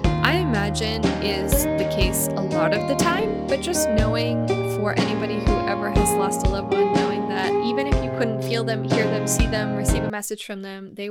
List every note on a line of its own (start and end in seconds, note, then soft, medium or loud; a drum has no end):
0.00 0.15 G#3 soft
0.00 0.15 C4 soft
0.00 0.16 F4 soft
0.04 3.94 D#2 medium
0.04 3.98 D#3 medium
0.04 1.48 F4 medium
0.04 kick medium
0.04 closed hi-hat medium
0.54 closed hi-hat medium
1.03 1.99 G3 soft
1.03 2.01 A#3 medium
1.03 1.99 C#4 soft
1.03 1.52 C#4 soft
1.03 1.99 D#4 soft
1.03 4.09 G4 medium
1.03 snare medium
1.03 closed hi-hat medium
1.52 4.98 C#4 soft
1.52 2.23 D#4 medium
1.52 kick medium
1.52 closed hi-hat medium
1.78 snare soft
2.01 2.97 G3 soft
2.01 2.99 A#3 medium
2.01 2.97 C#4 soft
2.01 2.97 D#4 soft
2.01 kick medium
2.01 closed hi-hat medium
2.23 2.51 C#4 medium
2.51 2.74 D#4 medium
2.51 closed hi-hat medium
2.76 3.45 F4 medium
2.99 3.95 G3 soft
2.99 4.97 A#3 medium
2.99 3.95 C#4 soft
2.99 3.95 D#4 soft
2.99 snare medium
2.99 closed hi-hat medium
3.48 3.72 G4 medium
3.48 closed hi-hat medium
3.75 4.44 D#4 medium
3.98 7.88 A#2 medium
3.98 7.91 A#2 medium
3.98 kick medium
3.98 closed hi-hat medium
4.48 5.48 G4 medium
4.48 closed hi-hat medium
4.96 5.92 G#3 soft
4.96 6.93 G#3 medium
4.96 5.92 A#3 soft
4.96 5.92 C#4 medium
4.96 5.46 C#4 medium
4.96 8.49 F4 medium
4.96 snare medium
4.96 closed hi-hat medium
5.46 8.02 C#4 medium
5.46 5.93 F4 medium
5.46 kick medium
5.46 closed hi-hat medium
5.95 9.46 F3 medium
5.95 6.90 G#3 soft
5.95 6.91 A#3 soft
5.95 6.91 C#4 medium
5.95 6.70 G#4 medium
5.95 kick medium
5.95 closed hi-hat medium
6.45 kick medium
6.45 closed hi-hat medium
6.71 7.43 G#4 medium
6.93 7.88 G#3 soft
6.93 8.89 G#3 medium
6.93 7.88 A#3 soft
6.93 7.88 C#4 soft
6.93 snare loud
6.93 closed hi-hat medium
7.43 9.84 G#4 medium
7.43 closed hi-hat medium
7.91 10.10 C3 medium
7.91 kick medium
7.91 closed hi-hat medium
8.42 closed hi-hat medium
8.90 9.86 F3 soft
8.90 10.10 G#3 medium
8.90 9.86 G#3 soft
8.90 9.39 C4 medium
8.90 9.86 D#4 soft
8.90 10.10 F4 medium
8.90 snare medium
8.90 closed hi-hat medium
9.39 10.10 C4 medium
9.39 kick medium
9.39 closed hi-hat medium
9.84 10.10 G4 medium
9.89 10.10 D#3 medium
9.89 10.10 F3 soft
9.89 10.10 G#3 soft
9.89 10.10 D#4 medium
9.89 kick medium
9.89 closed hi-hat medium